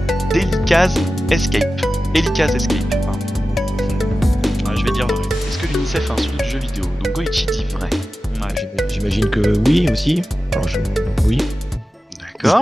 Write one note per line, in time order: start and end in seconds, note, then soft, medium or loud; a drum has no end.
0.00 0.09 F#2 loud
0.00 1.80 C#3 medium
0.00 0.52 A3 medium
0.00 1.79 A3 medium
0.00 0.74 C#4 medium
0.00 1.79 F#4 medium
0.09 0.40 F#1 loud
0.09 0.30 F#2 loud
0.09 0.26 B4 loud
0.09 0.92 A5 loud
0.09 closed hi-hat medium
0.20 closed hi-hat loud
0.30 0.95 F#2 medium
0.30 0.48 A4 medium
0.30 closed hi-hat medium
0.42 0.62 F#1 loud
0.42 closed hi-hat medium
0.52 1.61 A3 medium
0.52 1.57 A4 medium
0.52 closed hi-hat medium
0.63 0.97 F#1 loud
0.74 1.83 C#4 medium
0.74 closed hi-hat medium
0.85 closed hi-hat medium
0.96 1.06 F#2 loud
0.96 1.16 F#2 medium
0.96 snare loud
0.96 closed hi-hat medium
1.07 closed hi-hat medium
1.18 1.83 F#2 medium
1.18 closed hi-hat medium
1.29 1.60 F#1 loud
1.29 closed hi-hat medium
1.40 closed hi-hat soft
1.47 closed hi-hat medium
1.54 closed hi-hat medium
1.61 1.79 C#5 medium
1.61 closed hi-hat medium
1.83 2.14 G1 loud
1.83 2.03 G2 loud
1.83 5.27 B2 medium
1.83 5.27 A3 medium
1.83 5.27 G4 loud
1.83 2.24 B4 loud
1.83 2.24 B5 loud
1.83 closed hi-hat medium
1.94 closed hi-hat loud
2.04 2.68 G2 medium
2.04 closed hi-hat soft
2.16 2.47 G1 loud
2.16 closed hi-hat medium
2.26 3.35 A3 loud
2.26 2.44 G4 loud
2.26 2.67 A5 medium
2.26 closed hi-hat medium
2.48 2.90 G1 loud
2.48 3.57 B3 medium
2.48 2.66 B4 medium
2.48 closed hi-hat medium
2.59 closed hi-hat medium
2.70 2.91 G2 medium
2.70 snare loud
2.70 closed hi-hat medium
2.81 closed hi-hat medium
2.92 3.13 G1 loud
2.92 3.56 G2 medium
2.92 3.53 D5 medium
2.92 closed hi-hat medium
3.03 closed hi-hat medium
3.13 closed hi-hat soft
3.21 closed hi-hat medium
3.28 closed hi-hat medium
3.35 3.56 F#1 loud
3.35 closed hi-hat medium
3.57 3.88 G1 loud
3.57 3.78 G2 loud
3.57 3.74 C#5 loud
3.57 4.62 B5 loud
3.57 closed hi-hat medium
3.68 closed hi-hat loud
3.79 4.42 G2 medium
3.79 3.96 B4 medium
3.79 closed hi-hat medium
3.89 4.10 G1 loud
3.89 closed hi-hat medium
4.00 5.09 A3 medium
4.00 4.83 A4 medium
4.00 closed hi-hat medium
4.11 4.74 G1 loud
4.22 5.31 B3 medium
4.22 kick medium
4.22 open hi-hat medium
4.33 closed hi-hat medium
4.43 4.64 G2 medium
4.43 snare loud
4.43 closed hi-hat medium
4.55 closed hi-hat medium
4.66 5.31 G2 medium
4.66 4.86 D6 medium
4.66 closed hi-hat medium
4.76 5.29 G1 loud
4.76 closed hi-hat soft
4.87 5.05 G4 medium
4.87 5.08 C#6 loud
4.87 closed hi-hat medium
4.94 closed hi-hat medium
5.02 closed hi-hat medium
5.09 5.27 A4 loud
5.09 5.30 B5 medium
5.09 closed hi-hat soft
5.16 closed hi-hat medium
5.23 closed hi-hat medium
5.31 5.54 F#1 loud
5.31 5.72 A4 loud
5.31 closed hi-hat medium
5.31 crash loud
5.31 downlifter medium
5.41 closed hi-hat loud
5.52 5.63 F#2 loud
5.52 closed hi-hat soft
5.63 5.95 F#1 loud
5.63 closed hi-hat medium
5.74 5.92 F#4 medium
5.74 closed hi-hat medium
5.96 6.38 C#2 loud
5.96 6.13 A4 medium
5.96 closed hi-hat medium
6.07 closed hi-hat medium
6.18 snare loud
6.18 closed hi-hat medium
6.28 closed hi-hat medium
6.39 6.81 F#1 loud
6.39 7.01 C#5 medium
6.39 closed hi-hat medium
6.50 closed hi-hat medium
6.61 closed hi-hat soft
6.68 closed hi-hat medium
6.76 closed hi-hat medium
6.83 7.04 F#1 loud
6.83 closed hi-hat medium
7.05 7.36 F#1 loud
7.05 7.22 B4 loud
7.05 closed hi-hat medium
7.16 closed hi-hat loud
7.26 7.44 A4 medium
7.26 closed hi-hat soft
7.37 7.58 F#1 loud
7.37 closed hi-hat medium
7.48 8.53 A4 medium
7.48 closed hi-hat medium
7.59 7.93 F#1 loud
7.70 closed hi-hat medium
7.81 closed hi-hat medium
7.92 8.02 F#2 loud
7.92 snare loud
7.92 closed hi-hat medium
8.03 closed hi-hat medium
8.13 closed hi-hat medium
8.24 8.55 F#1 loud
8.24 closed hi-hat soft
8.35 closed hi-hat soft
8.42 closed hi-hat medium
8.50 closed hi-hat medium
8.57 8.74 C#5 medium
8.57 closed hi-hat medium
8.78 9.10 G1 loud
8.78 9.19 B4 loud
8.78 closed hi-hat medium
8.89 closed hi-hat loud
9.00 closed hi-hat soft
9.11 9.42 G1 loud
9.11 closed hi-hat medium
9.22 9.40 G4 medium
9.22 closed hi-hat medium
9.44 9.85 G1 loud
9.44 9.61 B4 medium
9.44 closed hi-hat medium
9.55 closed hi-hat medium
9.66 snare loud
9.66 closed hi-hat medium
9.76 closed hi-hat medium
9.87 10.08 G1 loud
9.87 10.49 D5 medium
9.87 closed hi-hat medium
9.98 closed hi-hat medium
10.09 closed hi-hat soft
10.16 closed hi-hat medium
10.24 closed hi-hat medium
10.31 10.52 F#1 loud
10.31 closed hi-hat medium
10.52 10.84 G1 loud
10.52 10.70 C#5 loud
10.52 closed hi-hat medium
10.63 closed hi-hat loud
10.74 10.92 B4 medium
10.74 closed hi-hat soft
10.85 11.06 G1 loud
10.85 closed hi-hat medium
10.96 11.79 A4 medium
10.96 closed hi-hat medium
11.07 11.69 G1 loud
11.18 kick medium
11.18 open hi-hat medium
11.29 closed hi-hat medium
11.39 snare loud
11.39 closed hi-hat medium
11.50 closed hi-hat medium
11.61 closed hi-hat medium
11.72 11.79 G1 loud
11.72 closed hi-hat medium